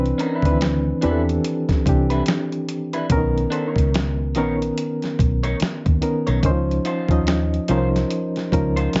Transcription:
0.00 0.11 C2 loud
0.00 0.39 E3 loud
0.00 0.39 C4 medium
0.00 0.39 D4 medium
0.00 0.39 B4 loud
0.06 closed hi-hat soft
0.18 0.34 C#4 medium
0.18 0.36 D#4 medium
0.18 0.36 A#4 medium
0.18 closed hi-hat medium
0.34 0.57 D4 medium
0.34 0.58 E4 medium
0.34 0.58 B4 medium
0.42 0.91 D2 medium
0.42 0.49 D#3 medium
0.42 0.99 C4 medium
0.42 0.99 D4 medium
0.42 1.00 B4 medium
0.42 kick medium
0.42 closed hi-hat soft
0.51 1.02 E3 medium
0.61 snare loud
0.61 closed hi-hat medium
1.01 1.37 E2 medium
1.01 1.81 E3 medium
1.01 1.82 C4 medium
1.01 1.20 D4 medium
1.01 1.82 D4 medium
1.01 1.21 E4 medium
1.01 1.11 G4 medium
1.01 1.21 B4 medium
1.01 closed hi-hat medium
1.11 1.86 A4 medium
1.29 closed hi-hat soft
1.44 closed hi-hat medium
1.69 kick medium
1.69 snare soft
1.69 closed hi-hat soft
1.86 2.20 C2 medium
1.86 3.05 E3 medium
1.86 3.05 C4 medium
1.86 3.05 D4 medium
1.86 3.06 G4 medium
1.86 kick loud
1.86 closed hi-hat medium
2.10 2.23 D4 soft
2.10 2.23 E4 medium
2.10 2.22 B4 medium
2.10 closed hi-hat soft
2.26 snare loud
2.26 closed hi-hat medium
2.52 closed hi-hat soft
2.69 closed hi-hat medium
2.93 3.07 D4 soft
2.93 3.06 E4 medium
2.93 3.06 B4 medium
2.93 closed hi-hat soft
3.10 3.44 B1 loud
3.10 3.18 C#3 medium
3.10 4.29 B3 loud
3.10 4.29 C#4 loud
3.10 4.30 A#4 loud
3.10 kick loud
3.10 closed hi-hat medium
3.17 4.32 D#3 loud
3.38 closed hi-hat soft
3.50 3.66 D4 medium
3.50 3.68 A4 medium
3.50 3.68 C5 medium
3.50 closed hi-hat medium
3.66 3.90 D#4 medium
3.66 3.90 A#4 medium
3.66 3.91 C#5 medium
3.76 4.37 C#2 medium
3.76 kick medium
3.76 closed hi-hat soft
3.94 snare loud
3.94 closed hi-hat medium
4.35 4.70 A#1 medium
4.35 5.94 D#3 medium
4.35 5.94 B3 medium
4.35 5.94 C#4 medium
4.35 4.54 D#4 medium
4.35 4.54 A#4 medium
4.35 5.95 A#4 medium
4.35 4.55 C#5 medium
4.35 closed hi-hat medium
4.62 closed hi-hat soft
4.78 closed hi-hat medium
5.02 snare soft
5.02 closed hi-hat soft
5.19 5.53 B1 medium
5.19 kick medium
5.19 closed hi-hat medium
5.43 5.56 D#4 medium
5.43 5.56 A#4 medium
5.43 5.56 C#5 medium
5.43 closed hi-hat medium
5.60 muted fingered electric bass stroke soft
5.60 snare loud
5.60 closed hi-hat medium
5.86 5.99 D#2 medium
5.86 kick medium
5.86 closed hi-hat soft
6.01 6.41 D#3 medium
6.01 6.41 B3 medium
6.01 6.42 C#4 medium
6.01 6.42 A#4 medium
6.01 closed hi-hat medium
6.27 6.41 B1 medium
6.27 6.40 D#4 soft
6.27 6.39 A#4 medium
6.27 6.39 C#5 medium
6.27 closed hi-hat soft
6.43 6.78 C#2 medium
6.43 6.51 D#3 medium
6.43 7.06 C#4 medium
6.43 7.06 D#4 medium
6.43 7.07 C5 loud
6.43 kick loud
6.43 closed hi-hat medium
6.51 7.09 F3 loud
6.71 closed hi-hat soft
6.85 7.24 D#4 medium
6.85 7.24 F4 medium
6.85 7.25 C5 loud
6.85 closed hi-hat medium
7.09 7.57 D#2 medium
7.09 7.65 F3 medium
7.09 7.65 C#4 medium
7.09 7.66 D#4 medium
7.09 7.66 D#5 medium
7.09 kick medium
7.09 closed hi-hat soft
7.27 snare loud
7.27 closed hi-hat medium
7.54 closed hi-hat soft
7.68 8.03 C2 medium
7.68 8.48 F3 medium
7.68 8.48 C#4 medium
7.68 7.87 D#4 medium
7.68 8.48 D#4 medium
7.68 7.88 F4 medium
7.68 7.77 A#4 medium
7.68 7.88 C5 medium
7.68 closed hi-hat medium
7.78 8.52 C5 medium
7.96 snare soft
7.96 closed hi-hat soft
8.11 closed hi-hat medium
8.36 snare soft
8.36 closed hi-hat soft
8.52 8.86 C#2 medium
8.52 9.00 F3 medium
8.52 9.00 C#4 medium
8.52 9.00 D#4 medium
8.52 9.00 A#4 medium
8.52 kick medium
8.52 closed hi-hat medium
8.76 8.90 D#4 soft
8.76 8.89 F4 medium
8.76 8.89 C5 medium
8.76 closed hi-hat soft
8.93 muted fingered electric bass stroke soft
8.93 snare loud
8.93 closed hi-hat medium

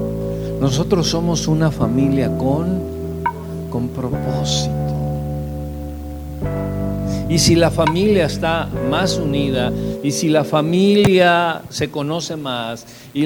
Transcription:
0.00 1.79 A1 medium
0.00 1.78 A3 medium
0.00 1.78 G4 medium
0.00 1.79 B4 medium
0.00 1.79 C#5 medium
1.80 4.10 E2 medium
1.80 4.08 E3 medium
1.80 4.09 D4 medium
1.80 4.10 G4 medium
1.84 4.10 E5 medium
3.26 low woodblock medium
4.11 6.41 D2 medium
4.11 6.39 D3 medium
4.11 6.40 D4 medium
4.11 6.41 C5 medium
4.15 6.41 F#5 medium
6.42 8.71 G1 medium
6.42 8.70 G3 medium
6.42 8.71 D4 medium
6.42 8.71 B4 medium
6.42 8.72 E5 medium
7.87 low woodblock medium
8.72 9.89 A1 medium
8.72 11.01 A3 medium
8.72 11.01 G4 medium
8.72 11.02 B4 medium
8.72 11.03 C#5 medium

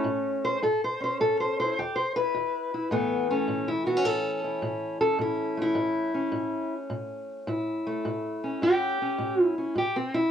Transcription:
0.00 0.60 A3 soft
0.00 0.56 C#4 loud
0.04 0.58 A2 medium
0.45 0.63 C5 medium
0.63 1.16 A2 medium
0.63 0.82 A4 medium
0.84 1.02 C5 medium
1.00 1.74 C#4 soft
1.00 1.20 C5 medium
1.20 1.73 A2 medium
1.20 1.39 A4 medium
1.40 1.58 C5 medium
1.60 1.76 E4 soft
1.60 1.78 C5 medium
1.79 2.31 E2 medium
1.79 1.97 G4 medium
1.96 2.15 C5 medium
2.16 2.73 E4 soft
2.16 2.92 B4 loud
2.35 2.88 E2 medium
2.74 2.90 E4 soft
2.91 3.44 A2 medium
2.91 6.42 E3 medium
2.91 3.30 A3 medium
2.91 3.29 B3 medium
3.30 5.57 A3 soft
3.30 3.68 C#4 medium
3.48 4.01 A2 medium
3.68 3.86 E4 medium
3.86 3.97 B3 soft
3.86 4.05 F#4 medium
3.97 5.00 C#4 soft
4.04 4.58 A2 medium
4.04 4.43 A4 medium
4.44 5.00 E4 soft
4.62 5.15 A2 medium
5.01 6.14 C#4 soft
5.01 5.19 A4 medium
5.19 5.72 A2 medium
5.19 5.58 E4 medium
5.57 7.86 A3 soft
5.62 6.73 E4 medium
5.75 6.29 A2 medium
6.14 8.43 C#4 soft
6.32 6.86 A2 medium
6.90 7.43 A2 medium
7.47 8.00 A2 medium
7.47 8.63 E4 soft
7.87 9.81 A3 medium
8.05 8.58 A2 medium
8.44 9.00 C#4 soft
8.62 9.15 A2 medium
8.62 9.44 G4 loud
9.02 9.57 C#4 soft
9.18 9.71 A2 medium
9.44 9.76 E4 loud
9.58 9.74 C#4 soft
9.75 10.28 A2 medium
9.75 9.96 G4 medium
9.96 10.14 C4 medium
10.14 10.30 E4 medium

